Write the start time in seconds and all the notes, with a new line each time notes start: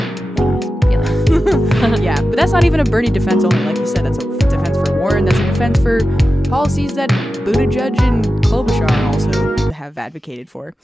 Already playing: F#3 G#3 C#4 E4 F#4 G#4 A#4 A#5
0.17 closed hi-hat
0.36 F#1 G#3 B3 F#4 G#4, closed hi-hat
0.62 closed hi-hat
0.82 G#1 G#3 B3 D#4 F#4 B4, kick, closed hi-hat
1.07 closed hi-hat
1.27 G#4, kick, closed hi-hat
1.51 G#1 G#3 B3 F#4 A#4, closed hi-hat
1.72 snare, closed hi-hat
1.96 closed hi-hat
2.17 A#4, closed hi-hat
2.41 G#1, closed hi-hat
2.61 G#4, kick, closed hi-hat
2.86 closed hi-hat
3.06 G#1, closed hi-hat
3.30 G#3 B3 F#4 A#4, closed hi-hat
3.51 B4, snare, closed hi-hat
3.76 closed hi-hat
3.96 G#1, closed hi-hat
4.20 closed hi-hat
4.40 F#1 F#3 C#4 E4 A#4 C#5, kick, closed hi-hat
4.65 closed hi-hat
4.86 closed hi-hat
5.08 F#1 G#3 E4 F#4 A#4, closed hi-hat
5.31 snare, closed hi-hat
5.55 closed hi-hat
5.75 kick, closed hi-hat
5.99 F#1, closed hi-hat
6.20 F#4, kick, closed hi-hat
6.45 closed hi-hat
6.64 F#1, closed hi-hat
6.89 closed hi-hat
7.09 snare, closed hi-hat
7.34 closed hi-hat
7.52 F#1 G#3 B3 F#4 G#4, closed hi-hat
7.79 closed hi-hat
7.98 G#1 G#3 B3 D#4 B4 A#5, kick, closed hi-hat, tambourine
8.24 closed hi-hat
8.43 G#4, kick, closed hi-hat, tambourine
8.66 G#1 G#3 B3 F#4 A#4, closed hi-hat, tambourine
8.88 snare, closed hi-hat, tambourine
9.13 closed hi-hat
9.33 A#4, closed hi-hat, tambourine
9.57 G#1, closed hi-hat, tambourine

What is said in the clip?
Anyways, Feelings. yeah, but that's not even a Bernie defense only. Like you said, that's a defense for Warren. That's a defense for policies that Buttigieg and Klobuchar also have advocated for.